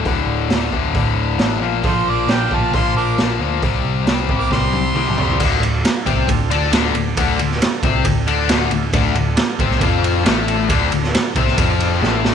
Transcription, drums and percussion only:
0.05 kick, open hi-hat
0.50 snare, open hi-hat
0.72 kick
0.95 kick, open hi-hat
1.39 snare, open hi-hat
1.83 kick, open hi-hat
2.28 snare, open hi-hat
2.51 kick
2.73 kick, open hi-hat
3.18 snare, open hi-hat
3.62 kick, open hi-hat
4.07 snare, open hi-hat
4.29 kick
4.51 kick, snare
4.73 high tom
4.96 mid tom
5.07 mid tom
5.18 floor tom
5.30 floor tom
5.40 kick, crash
5.63 ride
5.85 snare, ride
6.06 kick, ride
6.28 kick, ride
6.51 ride
6.73 snare, ride
6.95 ride
7.17 kick, ride
7.39 ride
7.51 snare
7.62 snare, ride
7.83 kick, ride
8.05 kick, ride
8.28 ride
8.49 snare, ride
8.71 ride
8.93 kick, ride
9.15 ride
9.37 snare, ride
9.59 kick, ride
9.71 snare
9.81 kick, ride
10.04 ride
10.26 snare, ride
10.48 ride
10.69 kick, ride
10.92 ride
11.04 snare
11.14 snare, ride
11.36 kick, ride
11.48 snare
11.58 kick, ride
11.80 ride
12.03 snare
12.25 snare

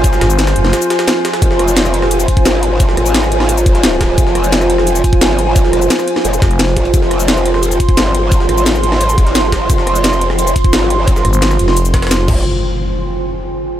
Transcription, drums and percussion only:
0.04 kick, closed hi-hat, shaker
0.13 snare, shaker
0.21 cross-stick, snare, closed hi-hat
0.30 shaker
0.39 snare, closed hi-hat, shaker
0.47 cross-stick, snare, closed hi-hat, shaker
0.56 closed hi-hat
0.65 cross-stick, snare, closed hi-hat
0.73 snare, closed hi-hat, shaker
0.82 closed hi-hat, shaker
0.90 snare, closed hi-hat, shaker
0.99 snare, closed hi-hat
1.08 snare, closed hi-hat, shaker
1.25 snare, closed hi-hat, shaker
1.33 snare, closed hi-hat
1.42 kick, closed hi-hat, shaker
1.51 snare
1.59 cross-stick, closed hi-hat
1.68 shaker
1.77 snare, closed hi-hat, shaker
1.85 cross-stick, shaker
1.94 closed hi-hat
2.02 cross-stick, snare
2.11 closed hi-hat, shaker
2.20 closed hi-hat, shaker
2.28 kick, closed hi-hat, shaker
2.37 kick, closed hi-hat
2.45 snare, closed hi-hat, shaker
2.63 closed hi-hat
2.80 kick, closed hi-hat, shaker
2.89 snare
2.97 cross-stick, closed hi-hat
3.06 shaker
3.14 snare, closed hi-hat, shaker
3.23 cross-stick, snare, shaker
3.32 closed hi-hat
3.40 cross-stick, snare
3.49 closed hi-hat, shaker
3.58 closed hi-hat, shaker
3.66 kick, closed hi-hat, shaker
3.75 snare, closed hi-hat
3.83 snare, closed hi-hat, shaker
4.01 kick, snare, closed hi-hat
4.18 kick, closed hi-hat, shaker
4.27 snare
4.35 cross-stick, closed hi-hat
4.44 shaker
4.52 snare, closed hi-hat, shaker
4.61 cross-stick, shaker
4.70 closed hi-hat
4.78 cross-stick, snare
4.87 closed hi-hat, shaker
4.96 closed hi-hat, shaker
5.04 kick, closed hi-hat, shaker
5.13 kick, closed hi-hat
5.21 snare, closed hi-hat, shaker
5.39 closed hi-hat
5.56 kick, closed hi-hat, shaker
5.65 snare
5.73 cross-stick, closed hi-hat
5.82 shaker
5.90 snare, closed hi-hat, shaker
5.99 cross-stick, snare, shaker
6.08 closed hi-hat
6.16 cross-stick, snare
6.25 closed hi-hat, shaker
6.33 closed hi-hat, shaker
6.42 kick, snare, closed hi-hat, shaker
6.51 closed hi-hat
6.59 snare, closed hi-hat, shaker
6.68 snare
6.77 kick, closed hi-hat
6.85 closed hi-hat
6.94 kick, closed hi-hat, shaker
7.02 snare
7.11 cross-stick, closed hi-hat
7.20 shaker
7.28 snare, closed hi-hat, shaker
7.37 cross-stick, shaker
7.46 closed hi-hat
7.54 cross-stick, snare
7.63 closed hi-hat, shaker
7.71 closed hi-hat, shaker
7.80 kick, closed hi-hat, shaker
7.89 kick, closed hi-hat
7.97 snare, closed hi-hat, shaker
8.15 closed hi-hat
8.32 kick, closed hi-hat, shaker
8.40 snare
8.49 cross-stick, closed hi-hat
8.58 shaker
8.66 snare, closed hi-hat, shaker
8.75 cross-stick, snare, shaker
8.83 closed hi-hat
8.92 cross-stick, snare
9.01 closed hi-hat, shaker
9.09 closed hi-hat, shaker
9.18 kick, closed hi-hat, shaker
9.27 snare, closed hi-hat
9.35 snare, closed hi-hat, shaker
9.52 kick, snare, closed hi-hat
9.70 kick, closed hi-hat, shaker
9.78 snare
9.87 cross-stick, closed hi-hat
9.96 shaker
10.04 snare, closed hi-hat, shaker
10.13 cross-stick, shaker
10.21 closed hi-hat
10.30 cross-stick, snare
10.39 closed hi-hat, shaker
10.47 closed hi-hat, shaker
10.56 kick, closed hi-hat, shaker
10.64 kick, closed hi-hat
10.73 snare, closed hi-hat, shaker
10.90 closed hi-hat
11.08 kick, closed hi-hat, shaker
11.16 snare, shaker
11.25 cross-stick, closed hi-hat
11.33 shaker
11.42 snare, closed hi-hat, shaker
11.51 cross-stick, snare, shaker
11.59 closed hi-hat
11.68 cross-stick, snare
11.77 closed hi-hat, shaker
11.85 closed hi-hat, shaker
11.94 kick, snare, closed hi-hat, shaker
12.02 snare, closed hi-hat
12.07 snare, closed hi-hat
12.11 snare, closed hi-hat, shaker
12.28 kick, crash

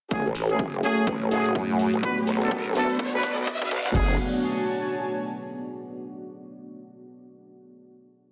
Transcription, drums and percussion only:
0.11 kick, closed hi-hat, shaker
0.26 shaker
0.35 open hi-hat, shaker
0.50 closed hi-hat, shaker
0.59 kick, closed hi-hat, shaker
0.74 shaker
0.83 open hi-hat, shaker
0.98 closed hi-hat, shaker
1.07 kick, closed hi-hat, shaker
1.22 shaker
1.31 open hi-hat, shaker
1.46 closed hi-hat, shaker
1.55 kick, closed hi-hat, shaker
1.70 shaker
1.79 open hi-hat, shaker
1.94 closed hi-hat, shaker
2.03 kick, closed hi-hat, shaker
2.18 shaker
2.27 open hi-hat, shaker
2.42 closed hi-hat, shaker
2.51 kick, closed hi-hat, shaker
2.66 shaker
2.75 open hi-hat, shaker
2.90 closed hi-hat, shaker
2.99 kick, closed hi-hat, shaker
3.14 shaker
3.23 kick, open hi-hat, shaker
3.38 closed hi-hat, shaker
3.47 kick, closed hi-hat, shaker
3.62 kick, shaker
3.71 kick, open hi-hat, shaker
3.86 kick, closed hi-hat, shaker
3.95 kick, crash

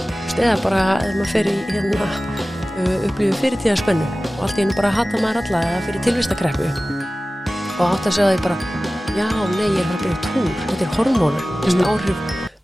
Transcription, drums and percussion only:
0.09 kick, crash
0.55 snare, open hi-hat
0.78 kick
1.00 kick, open hi-hat
1.24 kick
1.46 snare, open hi-hat
1.92 kick, open hi-hat
2.39 snare, open hi-hat
2.63 kick
2.86 kick, open hi-hat
3.09 kick
3.32 snare, open hi-hat
3.77 kick, open hi-hat
4.24 snare, open hi-hat
4.47 kick
4.70 kick, open hi-hat
4.93 kick
5.17 snare, open hi-hat
5.62 kick, open hi-hat
6.08 snare, open hi-hat
6.31 kick
6.54 kick, open hi-hat
6.77 kick
7.46 kick, crash
7.70 ride
7.92 snare, ride
8.15 ride
8.38 kick, ride
8.61 kick, ride
8.84 snare, ride
9.07 kick, ride
9.30 kick, ride
9.53 ride
9.76 snare, ride
9.99 ride
10.12 kick
10.23 kick, ride
10.46 kick, ride
10.68 snare, ride
10.93 kick, ride
11.05 snare
11.16 kick, ride
11.39 ride
11.62 snare, ride
11.86 ride
12.07 kick, ride
12.31 kick, ride

